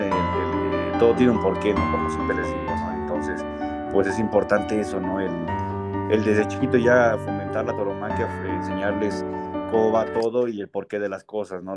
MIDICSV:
0, 0, Header, 1, 2, 480
1, 0, Start_track
1, 0, Tempo, 821918
1, 63, Time_signature, 3, 2, 24, 8
1, 1023, Tempo, 903614
1, 1503, Tempo, 953895
1, 2463, Tempo, 895522
1, 3903, Tempo, 827586
1, 5617, End_track
2, 0, Start_track
2, 0, Title_t, "Grand piano"
2, 0, Program_c, 0, 0
2, 0, Control_c, 0, 64, 127
2, 0, Note_on_c, 0, 54, 73
2, 0, Note_on_c, 0, 62, 61
2, 0, Note_on_c, 0, 69, 68
2, 0, Note_on_c, 0, 74, 66
2, 0, Note_on_c, 0, 81, 73
2, 64, Note_off_c, 0, 74, 0
2, 66, Note_on_c, 0, 41, 73
2, 67, Note_on_c, 0, 83, 95
2, 73, Control_c, 0, 64, 0
2, 76, Note_off_c, 0, 62, 0
2, 76, Note_off_c, 0, 81, 0
2, 79, Note_off_c, 0, 54, 0
2, 79, Note_off_c, 0, 69, 0
2, 162, Control_c, 0, 64, 127
2, 192, Note_on_c, 0, 67, 69
2, 255, Note_off_c, 0, 83, 0
2, 305, Note_on_c, 0, 83, 63
2, 310, Note_on_c, 0, 62, 64
2, 375, Note_off_c, 0, 67, 0
2, 421, Note_on_c, 0, 74, 71
2, 491, Note_off_c, 0, 83, 0
2, 493, Note_off_c, 0, 62, 0
2, 546, Note_on_c, 0, 79, 66
2, 549, Note_on_c, 0, 62, 56
2, 609, Note_off_c, 0, 74, 0
2, 665, Note_on_c, 0, 67, 57
2, 666, Note_on_c, 0, 53, 50
2, 733, Note_off_c, 0, 79, 0
2, 734, Note_off_c, 0, 62, 0
2, 789, Note_on_c, 0, 83, 68
2, 854, Note_off_c, 0, 53, 0
2, 854, Note_off_c, 0, 67, 0
2, 904, Note_on_c, 0, 74, 60
2, 979, Note_off_c, 0, 83, 0
2, 1001, Note_off_c, 0, 41, 0
2, 1025, Note_off_c, 0, 74, 0
2, 1028, Note_on_c, 0, 39, 78
2, 1030, Note_on_c, 0, 84, 91
2, 1033, Control_c, 0, 64, 0
2, 1134, Control_c, 0, 64, 127
2, 1146, Note_on_c, 0, 67, 54
2, 1213, Note_off_c, 0, 84, 0
2, 1259, Note_on_c, 0, 84, 62
2, 1261, Note_on_c, 0, 60, 54
2, 1333, Note_off_c, 0, 67, 0
2, 1385, Note_on_c, 0, 72, 60
2, 1454, Note_off_c, 0, 84, 0
2, 1455, Note_off_c, 0, 60, 0
2, 1491, Note_off_c, 0, 39, 0
2, 1506, Note_off_c, 0, 72, 0
2, 1514, Control_c, 0, 64, 0
2, 1514, Note_on_c, 0, 38, 59
2, 1514, Note_on_c, 0, 81, 74
2, 1590, Control_c, 0, 64, 127
2, 1628, Note_on_c, 0, 66, 56
2, 1700, Note_off_c, 0, 81, 0
2, 1749, Note_on_c, 0, 62, 52
2, 1753, Note_on_c, 0, 81, 56
2, 1819, Note_off_c, 0, 66, 0
2, 1872, Note_on_c, 0, 74, 53
2, 1940, Note_off_c, 0, 62, 0
2, 1943, Note_off_c, 0, 81, 0
2, 1983, Note_on_c, 0, 62, 49
2, 1984, Note_on_c, 0, 78, 56
2, 2063, Note_off_c, 0, 74, 0
2, 2108, Note_on_c, 0, 45, 43
2, 2109, Note_on_c, 0, 66, 48
2, 2178, Note_off_c, 0, 62, 0
2, 2178, Note_off_c, 0, 78, 0
2, 2228, Note_on_c, 0, 81, 52
2, 2299, Note_off_c, 0, 45, 0
2, 2299, Note_off_c, 0, 66, 0
2, 2345, Note_on_c, 0, 74, 46
2, 2417, Note_off_c, 0, 81, 0
2, 2465, Note_on_c, 0, 62, 49
2, 2465, Note_on_c, 0, 78, 59
2, 2537, Note_off_c, 0, 74, 0
2, 2592, Note_on_c, 0, 66, 52
2, 2662, Note_off_c, 0, 62, 0
2, 2662, Note_off_c, 0, 78, 0
2, 2714, Note_on_c, 0, 63, 43
2, 2715, Note_on_c, 0, 81, 50
2, 2786, Note_off_c, 0, 66, 0
2, 2834, Note_off_c, 0, 63, 0
2, 2840, Note_on_c, 0, 74, 53
2, 2907, Note_off_c, 0, 81, 0
2, 2937, Note_off_c, 0, 38, 0
2, 2953, Note_on_c, 0, 82, 71
2, 2955, Note_on_c, 0, 43, 62
2, 2956, Note_off_c, 0, 74, 0
2, 2961, Control_c, 0, 64, 0
2, 3046, Control_c, 0, 64, 127
2, 3071, Note_on_c, 0, 67, 49
2, 3145, Note_off_c, 0, 82, 0
2, 3197, Note_on_c, 0, 82, 55
2, 3198, Note_on_c, 0, 62, 53
2, 3265, Note_off_c, 0, 67, 0
2, 3320, Note_on_c, 0, 74, 54
2, 3388, Note_off_c, 0, 62, 0
2, 3388, Note_off_c, 0, 82, 0
2, 3439, Note_on_c, 0, 62, 50
2, 3443, Note_on_c, 0, 79, 50
2, 3508, Note_off_c, 0, 74, 0
2, 3556, Note_on_c, 0, 50, 44
2, 3556, Note_on_c, 0, 67, 46
2, 3626, Note_off_c, 0, 62, 0
2, 3628, Note_off_c, 0, 79, 0
2, 3679, Note_on_c, 0, 82, 56
2, 3743, Note_off_c, 0, 50, 0
2, 3743, Note_off_c, 0, 67, 0
2, 3795, Note_on_c, 0, 74, 47
2, 3862, Note_off_c, 0, 82, 0
2, 3917, Note_on_c, 0, 62, 47
2, 3918, Note_on_c, 0, 79, 54
2, 3982, Note_off_c, 0, 74, 0
2, 4033, Note_on_c, 0, 67, 47
2, 4108, Note_off_c, 0, 62, 0
2, 4109, Note_off_c, 0, 79, 0
2, 4153, Note_on_c, 0, 82, 50
2, 4226, Note_off_c, 0, 67, 0
2, 4279, Note_on_c, 0, 74, 51
2, 4346, Note_off_c, 0, 82, 0
2, 4370, Note_off_c, 0, 43, 0
2, 4395, Note_on_c, 0, 42, 60
2, 4396, Note_off_c, 0, 74, 0
2, 4397, Note_on_c, 0, 81, 73
2, 4402, Control_c, 0, 64, 0
2, 4480, Control_c, 0, 64, 127
2, 4508, Note_on_c, 0, 69, 50
2, 4585, Note_off_c, 0, 81, 0
2, 4621, Note_on_c, 0, 62, 52
2, 4622, Note_on_c, 0, 81, 56
2, 4699, Note_off_c, 0, 69, 0
2, 4748, Note_on_c, 0, 74, 58
2, 4814, Note_off_c, 0, 62, 0
2, 4815, Note_off_c, 0, 81, 0
2, 4864, Note_on_c, 0, 62, 51
2, 4866, Note_on_c, 0, 81, 54
2, 4937, Note_off_c, 0, 74, 0
2, 4980, Note_on_c, 0, 69, 49
2, 4982, Note_on_c, 0, 54, 49
2, 5055, Note_off_c, 0, 62, 0
2, 5055, Note_off_c, 0, 81, 0
2, 5110, Note_on_c, 0, 81, 51
2, 5173, Note_off_c, 0, 69, 0
2, 5174, Note_off_c, 0, 54, 0
2, 5230, Note_on_c, 0, 74, 54
2, 5231, Note_on_c, 0, 62, 49
2, 5298, Note_off_c, 0, 81, 0
2, 5347, Note_on_c, 0, 54, 59
2, 5347, Note_on_c, 0, 81, 62
2, 5419, Note_off_c, 0, 74, 0
2, 5420, Note_off_c, 0, 62, 0
2, 5468, Note_on_c, 0, 69, 60
2, 5537, Note_off_c, 0, 81, 0
2, 5538, Note_off_c, 0, 54, 0
2, 5587, Note_on_c, 0, 81, 62
2, 5617, Note_off_c, 0, 42, 0
2, 5617, Note_off_c, 0, 69, 0
2, 5617, Note_off_c, 0, 81, 0
2, 5617, End_track
0, 0, End_of_file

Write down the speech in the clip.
El, eh, todo tiene un porqué, ¿no? Como siempre les digo, ¿no? Entonces, pues es importante eso, ¿no? El, el desde chiquito ya fomentar la tauromaquia, eh, enseñarles cómo va todo y el porqué de las cosas, ¿no?